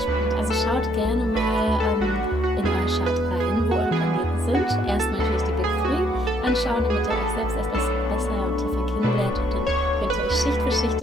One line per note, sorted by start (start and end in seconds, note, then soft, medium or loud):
0.00 0.10 B3 medium
0.00 0.10 A4 medium
0.00 0.52 B4 loud
0.06 1.00 D2 medium
0.06 2.65 D3 medium
0.06 1.36 F#3 medium
0.06 1.08 A3 medium
0.06 1.32 A3 medium
0.06 1.09 D4 medium
0.06 1.34 D4 medium
0.06 1.09 F#4 medium
0.06 1.34 F#4 medium
0.06 1.10 B4 medium
0.06 1.35 B4 medium
0.50 1.38 A4 loud
1.04 1.30 B1 medium
1.33 1.61 A1 loud
1.33 1.97 A3 medium
1.33 2.36 A3 medium
1.33 2.00 D4 medium
1.33 2.36 D4 medium
1.33 2.00 F#4 medium
1.33 2.37 F#4 medium
1.33 2.01 B4 medium
1.33 1.80 B4 medium
1.38 2.38 B4 medium
1.67 1.93 D2 loud
1.80 1.99 A4 medium
1.99 2.25 A1 medium
1.99 2.63 A3 soft
1.99 2.65 D4 medium
1.99 2.42 F#4 medium
1.99 2.65 F#4 medium
1.99 5.21 B4 medium
2.32 2.57 D2 loud
2.44 2.53 F#4 medium
2.62 3.56 E2 loud
2.62 3.89 E3 medium
2.62 3.64 G#3 medium
2.62 3.91 B3 medium
2.62 3.64 D4 medium
2.62 3.92 D4 medium
2.62 3.65 E4 medium
2.62 3.09 G#4 medium
2.62 3.65 B4 medium
2.66 3.92 G#4 medium
3.06 3.39 B4 medium
3.40 3.72 G#4 medium
3.59 3.85 E2 medium
3.71 3.93 F#4 medium
3.91 4.54 E3 medium
3.91 4.17 E3 loud
3.91 4.92 G#3 medium
3.91 4.55 B3 medium
3.91 4.92 D4 medium
3.91 4.56 D4 medium
3.91 4.93 E4 medium
3.91 4.58 G#4 medium
3.91 4.56 G#4 medium
3.91 4.93 B4 medium
4.24 4.62 E2 medium
4.55 5.18 E3 medium
4.55 5.19 B3 medium
4.55 5.20 D4 medium
4.55 4.99 F#4 medium
4.55 5.20 G#4 medium
4.70 4.84 G#2 medium
4.87 5.13 C#2 medium
5.00 5.09 A4 medium
5.17 6.11 D2 loud
5.17 7.74 D3 medium
5.17 7.75 F#3 medium
5.17 6.20 A3 medium
5.17 6.46 A3 medium
5.17 6.20 D4 medium
5.17 6.47 D4 medium
5.17 6.20 F#4 medium
5.17 6.48 F#4 medium
5.17 11.01 A4 medium
5.17 5.64 A4 medium
5.17 7.72 F#5 medium
5.17 10.26 B5 medium
5.17 7.72 D6 medium
5.21 6.21 B4 medium
5.21 6.49 B4 medium
5.64 5.85 G#4 medium
5.85 6.28 F#4 medium
6.15 6.41 B1 medium
6.27 6.36 A4 medium
6.46 6.72 A1 loud
6.46 7.10 A3 medium
6.46 7.48 A3 medium
6.46 7.48 D4 medium
6.46 7.12 D4 medium
6.46 7.49 F#4 medium
6.46 7.12 F#4 medium
6.46 6.91 B4 medium
6.46 7.49 B4 medium
6.46 7.13 B4 medium
6.79 7.05 D2 loud
6.90 7.12 G#4 medium
7.10 7.37 A1 medium
7.10 7.76 A3 medium
7.10 7.77 D4 medium
7.10 7.77 F#4 medium
7.10 7.73 A4 medium
7.10 7.78 B4 medium
7.43 7.68 A1 medium
7.74 8.67 B1 loud
7.74 9.02 B2 medium
7.74 10.32 F#3 medium
7.74 9.03 A3 medium
7.74 8.75 B3 medium
7.74 8.76 D4 medium
7.74 10.28 D4 medium
7.74 9.03 D4 medium
7.74 9.04 F#4 medium
7.74 8.98 A4 medium
7.74 8.76 A4 medium
7.74 8.76 C#5 medium
7.74 10.28 C#6 medium
7.78 9.04 C#5 medium
8.72 8.97 B1 medium
9.02 9.29 B2 loud
9.02 9.67 A3 medium
9.02 10.03 B3 medium
9.02 10.03 D4 medium
9.02 9.68 D4 medium
9.02 9.68 F#4 medium
9.02 10.03 A4 medium
9.02 10.04 B4 medium
9.02 9.68 C#5 medium
9.35 9.61 B1 loud
9.67 10.00 D2 medium
9.67 10.32 A3 medium
9.67 10.33 D4 medium
9.67 10.34 F#4 medium
9.67 10.06 C#5 loud
9.67 10.32 C#5 medium
9.98 10.24 A1 medium
10.10 10.75 B4 medium
10.29 11.01 D2 loud
10.29 11.01 D3 medium
10.29 11.01 F#3 medium
10.29 11.01 A3 medium
10.29 11.01 D4 medium
10.29 11.01 F#4 medium
10.29 11.01 B4 medium
10.29 11.01 F#5 medium
10.29 11.01 B5 medium
10.29 11.01 D6 medium
10.33 11.01 D4 medium
10.33 11.01 F#4 medium
10.33 11.01 B4 medium
10.72 11.01 A4 medium